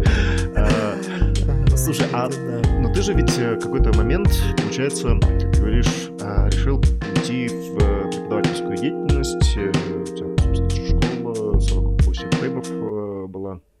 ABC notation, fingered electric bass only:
X:1
M:4/4
L:1/16
Q:"Swing 16ths" 1/4=93
K:Fm
V:1 name="Fingered electric bass" clef=bass
F,,,3 =E,,, z3 G,,,4 z4 z | F,,,3 B,,, z3 A,,,3 F,,,2 z3 =E,,, | F,,,3 =E,,, z3 G,,,4 z4 z | z16 |
F,,,3 =E,,, z3 G,,,4 z4 z |]